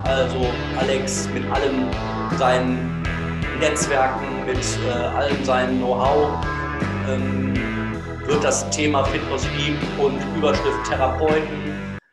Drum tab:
HH |oooooooo|oooooooo|oooooooo|oooooooo|
SD |--o---o-|--o---o-|--o---o-|--o---o-|
BD |oo--oo--|oo--o---|oo--o---|oo--o---|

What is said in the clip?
Also Alex mit allem seinen Netzwerken, mit äh, allem seinem Know-how ähm, wird das Thema Fit for Sleep und Überschrift Therapeuten